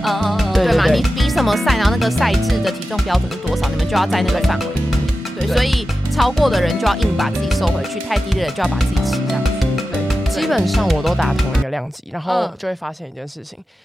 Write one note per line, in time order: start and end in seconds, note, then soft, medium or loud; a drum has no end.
0.00 0.67 E3 medium
0.00 0.68 G3 medium
0.00 0.68 A3 medium
0.00 0.68 D4 medium
0.00 0.21 E5 medium
0.07 cross-stick medium
0.21 0.50 G2 medium
0.21 ride medium
0.39 kick medium
0.39 cross-stick medium
0.39 ride medium
0.55 kick loud
0.55 ride medium
0.70 0.99 C2 medium
0.70 cross-stick medium
0.86 1.14 E3 medium
0.86 1.15 G3 medium
0.86 1.15 A3 medium
0.86 1.15 B3 medium
0.86 ride medium
1.04 kick medium
1.04 cross-stick medium
1.04 ride medium
1.18 1.34 B1 medium
1.18 1.47 F#3 medium
1.18 1.47 A3 medium
1.18 1.47 B3 medium
1.18 1.47 D4 loud
1.18 kick medium
1.18 ride medium
1.35 1.49 B1 medium
1.35 cross-stick medium
1.51 2.07 F#3 medium
1.51 2.07 A3 medium
1.51 2.07 B3 medium
1.51 2.08 E4 loud
1.51 ride soft
1.69 muted fingered electric bass stroke soft
1.69 kick medium
1.69 cross-stick medium
1.69 ride medium
1.85 1.99 F#2 medium
1.85 kick loud
1.85 ride medium
2.00 2.14 B2 medium
2.00 cross-stick medium
2.16 2.31 E2 medium
2.16 3.27 F#3 medium
2.16 3.27 A3 medium
2.16 3.28 B3 medium
2.16 3.28 E4 medium
2.16 2.49 E5 medium
2.16 ride medium
2.34 2.62 A2 medium
2.34 kick medium
2.34 cross-stick medium
2.34 ride medium
2.50 2.70 D5 medium
2.50 kick medium
2.50 ride medium
2.67 cross-stick medium
2.82 ride medium
2.99 kick medium
2.99 cross-stick medium
2.99 ride medium
3.14 3.29 B1 medium
3.14 kick loud
3.14 ride medium
3.31 3.46 A4 medium
3.31 cross-stick medium
3.46 3.89 G1 medium
3.46 4.02 F#3 medium
3.46 4.02 A3 medium
3.46 4.02 B3 medium
3.46 4.03 D4 medium
3.46 3.63 B4 medium
3.46 ride medium
3.63 3.79 C#5 medium
3.63 kick medium
3.63 cross-stick medium
3.63 ride medium
3.79 3.96 D5 medium
3.79 kick medium
3.79 ride medium
3.95 4.23 G2 medium
3.95 4.12 F#4 medium
3.95 cross-stick medium
4.10 4.66 F#3 medium
4.10 4.66 A3 medium
4.10 4.67 B3 medium
4.10 4.67 E4 medium
4.10 4.28 A4 medium
4.10 ride medium
4.28 4.44 D5 medium
4.28 kick medium
4.28 cross-stick medium
4.28 ride medium
4.44 4.58 G2 medium
4.44 4.60 E5 loud
4.44 kick loud
4.44 ride medium
4.59 4.70 B4 medium
4.59 muted fingered electric bass stroke soft
4.59 cross-stick medium
4.74 5.04 D2 medium
4.74 5.86 F#3 medium
4.74 5.86 A3 medium
4.74 5.86 B3 medium
4.74 5.87 E4 medium
4.74 ride medium
4.93 kick medium
4.93 cross-stick medium
4.93 ride medium
5.09 kick medium
5.09 ride soft
5.25 cross-stick medium
5.40 5.69 D2 medium
5.40 ride medium
5.57 kick medium
5.57 cross-stick medium
5.57 ride soft
5.73 kick loud
5.73 ride soft
5.89 6.17 G1 medium
5.89 cross-stick medium
6.04 6.32 F#3 medium
6.04 6.33 A3 medium
6.04 6.33 B3 medium
6.04 6.33 D4 medium
6.04 ride medium
6.22 kick medium
6.22 cross-stick medium
6.22 ride medium
6.37 6.52 A1 medium
6.37 6.65 G3 medium
6.37 6.65 B3 medium
6.37 6.65 C4 medium
6.37 6.66 D4 medium
6.37 6.69 D5 medium
6.37 kick medium
6.37 ride medium
6.54 6.68 A1 medium
6.54 cross-stick medium
6.69 7.25 G3 medium
6.69 7.25 B3 medium
6.69 7.25 C4 medium
6.69 7.26 E4 medium
6.69 7.02 E5 loud
6.69 ride medium
6.86 muted fingered electric bass stroke soft
6.86 kick medium
6.86 cross-stick medium
6.86 ride medium
7.02 7.17 E2 medium
7.02 7.35 C5 medium
7.02 kick loud
7.02 ride medium
7.18 7.33 A2 medium
7.18 cross-stick medium
7.33 7.49 D2 medium
7.33 8.45 B3 medium
7.33 8.45 C4 medium
7.33 8.45 D4 medium
7.33 8.45 G4 medium
7.33 7.67 D5 medium
7.33 ride medium
7.51 7.79 F#2 medium
7.51 kick medium
7.51 cross-stick medium
7.51 ride medium
7.67 8.61 E5 medium
7.67 kick medium
7.67 ride medium
7.84 cross-stick medium
8.00 ride medium
8.16 kick medium
8.16 cross-stick medium
8.16 ride medium
8.32 8.46 A1 medium
8.32 kick loud
8.32 ride medium
8.48 cross-stick medium
8.63 8.92 B1 medium
8.63 8.92 G3 medium
8.63 8.92 B3 medium
8.63 8.92 C4 medium
8.63 8.93 D4 medium
8.63 ride medium
8.81 kick medium
8.81 cross-stick medium
8.81 ride medium
8.95 9.11 C2 loud
8.95 9.24 G3 medium
8.95 9.24 A3 medium
8.95 9.24 D4 medium
8.95 9.24 E4 medium
8.95 9.29 D5 medium
8.95 kick medium
8.95 ride medium
9.12 9.41 C3 medium
9.12 cross-stick medium
9.27 9.83 G3 medium
9.27 9.84 A3 medium
9.27 9.84 D4 medium
9.27 9.84 F#4 medium
9.27 9.61 E5 loud
9.27 ride medium
9.46 kick medium
9.46 cross-stick medium
9.46 ride medium
9.62 9.76 C3 medium
9.62 9.93 C5 medium
9.62 kick loud
9.62 ride medium
9.77 muted fingered electric bass stroke soft
9.77 cross-stick medium
9.93 10.22 G2 medium
9.93 11.04 G3 medium
9.93 11.04 A3 medium
9.93 11.04 D4 medium
9.93 11.05 G4 medium
9.93 10.25 D5 medium
9.93 ride medium
10.10 kick medium
10.10 cross-stick medium
10.10 ride medium
10.26 11.19 E5 medium
10.26 kick medium
10.26 ride medium
10.42 cross-stick medium
10.58 10.87 G2 medium
10.58 ride medium
10.74 kick medium
10.74 cross-stick medium
10.74 ride medium
10.90 kick loud
10.90 ride medium
11.06 11.35 C2 medium
11.06 cross-stick medium
11.22 11.50 G3 medium
11.22 11.50 A3 medium
11.22 11.51 D4 medium
11.22 11.51 F#4 medium
11.22 ride medium
11.39 kick medium
11.39 cross-stick medium
11.39 ride medium
11.54 11.62 B1 medium
11.54 11.62 F#3 medium
11.54 11.62 A3 medium
11.54 11.62 B3 medium
11.54 11.62 D4 medium
11.54 kick medium
11.54 ride medium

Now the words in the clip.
嗯嗯嗯，对嘛？你比什么赛，然后那个赛制的体重标准是多少，你们就要在那个对范围里面。对，对所以超过的人就要硬把自己收回去，太低的人就要把自己吃上去。对嗯，基本上我都打同一个量级，然后嗯就会发现一件事情：